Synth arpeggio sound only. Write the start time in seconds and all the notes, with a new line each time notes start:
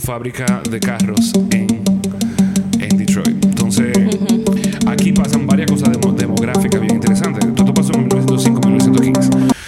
0.48 G3
0.65 A#3
0.82 G3
1.00 G3
1.17 A#3
1.34 G3
1.52 G3
1.69 A#3
1.86 G3
2.04 G3
2.21 A#3
2.38 G3
2.56 G3
2.73 A#3
2.90 G3
3.08 G3
3.25 A#3
3.42 G3
3.60 G3
3.77 A#3
3.94 G3
4.12 G3
4.29 A#3
4.47 G3
4.64 G3
4.81 A#3
4.99 G3
5.16 G3
5.33 A#3
5.50 G3
5.68 G3
5.85 A#3
6.02 G3
6.20 G3
6.37 A#3
6.55 G3
6.72 G3
6.89 A#3
7.07 G3
7.24 G3
7.41 A#3
7.59 G3
7.76 G3
7.93 A#3
8.11 G3
8.28 G3
8.45 A#3
8.63 G3
8.80 G3
8.97 A#3
9.15 G3
9.32 G3